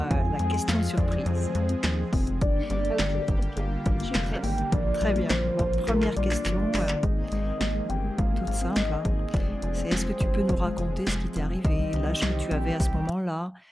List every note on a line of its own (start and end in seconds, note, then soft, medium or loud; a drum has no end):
0.00 0.12 F#5 loud
0.11 0.31 F2 loud
0.11 2.39 F3 medium
0.11 0.20 F3 loud
0.11 2.39 G#3 medium
0.11 2.39 C4 medium
0.11 2.39 G#4 medium
0.11 0.68 G#5 loud
0.11 kick loud
0.11 closed hi-hat medium
0.25 0.34 F3 medium
0.39 0.60 F2 loud
0.39 0.48 G#3 medium
0.39 closed hi-hat medium
0.54 0.63 C4 medium
0.54 closed hi-hat medium
0.68 0.88 F2 loud
0.68 0.77 F3 medium
0.68 0.99 F5 loud
0.68 snare loud
0.68 clap loud
0.68 closed hi-hat medium
0.83 0.92 F3 medium
0.97 1.18 F2 loud
0.97 1.06 F3 medium
0.97 1.28 D5 loud
0.97 kick medium
0.97 closed hi-hat medium
1.12 1.21 F3 medium
1.12 closed hi-hat medium
1.26 1.46 F2 loud
1.26 1.35 F3 loud
1.26 2.13 C5 medium
1.26 closed hi-hat medium
1.40 1.49 F3 medium
1.55 1.75 F2 loud
1.55 1.64 G#3 medium
1.55 closed hi-hat medium
1.69 1.78 C4 medium
1.69 closed hi-hat medium
1.83 2.04 D#2 medium
1.83 1.93 F3 medium
1.83 snare loud
1.83 clap loud
1.83 closed hi-hat medium
1.98 2.07 F3 medium
2.13 2.43 F1 loud
2.13 2.22 C4 medium
2.13 kick medium
2.13 open hi-hat medium
2.27 2.36 C4 medium
2.27 closed hi-hat medium
2.41 2.62 G1 loud
2.41 2.50 D3 loud
2.41 6.99 D3 medium
2.41 6.99 G3 medium
2.41 6.99 A#3 medium
2.41 4.70 G4 medium
2.41 2.68 D5 loud
2.41 kick loud
2.41 closed hi-hat medium
2.56 2.65 D3 medium
2.70 2.90 G1 medium
2.70 2.79 G3 medium
2.70 3.24 D5 loud
2.70 closed hi-hat medium
2.85 2.94 A#3 medium
2.85 closed hi-hat medium
2.99 3.19 G1 loud
2.99 3.08 D3 medium
2.99 snare loud
2.99 clap loud
2.99 closed hi-hat medium
3.14 3.22 D3 medium
3.28 3.48 G1 loud
3.28 3.37 D3 medium
3.28 kick medium
3.28 closed hi-hat medium
3.42 3.51 D3 medium
3.42 closed hi-hat medium
3.57 3.77 G1 loud
3.57 3.66 D3 medium
3.57 4.45 F5 loud
3.57 closed hi-hat medium
3.71 3.80 D3 medium
3.86 4.06 G1 loud
3.86 3.95 G3 medium
3.86 kick loud
3.86 closed hi-hat medium
4.00 4.09 A#3 medium
4.00 closed hi-hat medium
4.14 4.35 F1 loud
4.14 4.24 D3 medium
4.14 snare loud
4.14 clap loud
4.14 closed hi-hat medium
4.29 4.38 D3 medium
4.43 4.64 G#1 loud
4.43 4.53 A#3 medium
4.43 4.72 G5 loud
4.43 open hi-hat medium
4.58 4.67 A#3 medium
4.58 closed hi-hat medium
4.72 4.93 A#1 loud
4.72 4.81 F3 loud
4.72 7.01 F4 medium
4.72 5.31 D5 loud
4.72 kick loud
4.72 closed hi-hat medium
4.87 4.96 F3 medium
5.01 5.21 A#1 loud
5.01 5.10 G3 medium
5.01 closed hi-hat medium
5.16 5.25 A#3 medium
5.16 closed hi-hat medium
5.30 5.50 A#1 loud
5.30 5.39 F3 medium
5.30 5.89 C5 loud
5.30 snare loud
5.30 clap loud
5.30 closed hi-hat medium
5.45 5.53 F3 medium
5.59 5.79 A#1 loud
5.59 5.68 F3 medium
5.59 kick medium
5.59 closed hi-hat medium
5.73 5.82 F3 medium
5.73 closed hi-hat medium
5.87 6.08 A#1 loud
5.87 5.97 F3 medium
5.87 6.16 A#4 medium
5.87 clap medium
5.87 closed hi-hat medium
6.02 6.11 F3 medium
6.02 clap medium
6.17 6.37 A#1 loud
6.17 6.25 G3 medium
6.17 7.05 D5 loud
6.17 closed hi-hat medium
6.31 6.40 A#3 medium
6.31 clap medium
6.31 closed hi-hat medium
6.45 6.66 G1 medium
6.45 6.54 F3 medium
6.45 clap medium
6.45 closed hi-hat medium
6.60 6.69 F3 medium
6.74 6.94 G1 medium
6.74 6.83 A#3 medium
6.74 clap loud
6.74 open hi-hat medium
6.89 6.97 A#3 medium
6.89 clap loud
6.89 closed hi-hat medium
7.03 7.23 G#1 loud
7.03 9.32 D#3 medium
7.03 7.12 G#3 loud
7.03 9.32 A#3 medium
7.03 11.61 C4 medium
7.03 11.61 G#4 medium
7.03 7.91 D#5 loud
7.03 kick loud
7.03 closed hi-hat medium
7.17 7.26 A#3 medium
7.32 7.52 G#1 medium
7.32 7.41 G#3 medium
7.32 closed hi-hat medium
7.46 7.55 C4 medium
7.61 7.81 G#1 medium
7.61 7.70 A#3 medium
7.61 snare loud
7.61 closed hi-hat medium
7.75 7.84 G#3 medium
7.89 8.10 G1 medium
7.89 7.98 C4 medium
7.89 8.20 G5 loud
7.89 closed hi-hat medium
8.04 8.13 G#3 medium
8.18 8.39 G#1 loud
8.18 8.27 G#3 medium
8.18 8.78 F5 loud
8.18 kick medium
8.18 closed hi-hat medium
8.33 8.42 A#3 medium
8.47 8.67 G#1 loud
8.47 8.56 G#3 medium
8.47 closed hi-hat medium
8.62 8.70 C4 medium
8.76 8.96 G#1 loud
8.76 8.85 A#3 medium
8.76 9.35 D#5 loud
8.76 snare loud
8.76 closed hi-hat medium
9.05 9.25 G#1 loud
9.05 9.14 G#4 medium
9.05 kick medium
9.05 closed hi-hat medium
9.33 9.54 F1 loud
9.33 11.62 F3 medium
9.33 9.43 F3 loud
9.33 11.62 G#3 medium
9.33 9.93 D5 loud
9.33 kick loud
9.33 closed hi-hat medium
9.48 9.57 G#3 medium
9.62 9.83 F1 loud
9.62 9.71 F3 medium
9.62 closed hi-hat medium
9.77 9.86 C4 medium
9.91 10.12 F1 loud
9.91 10.00 G#3 medium
9.91 11.36 C5 loud
9.91 snare loud
9.91 closed hi-hat medium
10.06 10.15 F3 medium
10.20 10.41 G1 medium
10.20 10.29 C4 medium
10.20 kick medium
10.20 closed hi-hat medium
10.34 10.43 F3 medium
10.49 10.69 F1 loud
10.49 10.58 F3 medium
10.49 kick medium
10.49 closed hi-hat medium
10.64 10.72 G#3 medium
10.78 10.98 F1 loud
10.78 10.87 F3 medium
10.78 closed hi-hat medium
10.92 11.01 C4 medium
11.07 11.27 F1 loud
11.07 11.16 G#3 medium
11.07 snare loud
11.07 closed hi-hat medium
11.36 11.56 F1 loud
11.36 11.45 F5 medium
11.36 closed hi-hat medium
11.64 11.85 C2 loud
11.64 13.11 D#3 medium
11.64 11.73 D#3 loud
11.64 13.11 G3 medium
11.64 13.11 C4 medium
11.64 13.11 G4 medium
11.64 12.53 D#5 loud
11.64 kick loud
11.64 closed hi-hat medium
11.79 11.88 G3 medium
11.93 12.14 C2 loud
11.93 12.02 D#3 medium
11.93 closed hi-hat medium
12.08 12.17 C4 medium
12.22 12.43 C2 loud
12.22 12.31 G3 medium
12.22 snare loud
12.22 clap loud
12.22 closed hi-hat medium
12.37 12.45 D#3 medium
12.51 12.71 A#1 loud
12.51 12.60 C4 medium
12.51 12.80 G5 loud
12.51 closed hi-hat medium
12.65 12.74 D#3 medium
12.80 13.00 C2 loud
12.80 12.89 D#3 medium
12.80 13.11 G5 loud
12.80 kick medium
12.80 closed hi-hat medium
12.94 13.03 G3 medium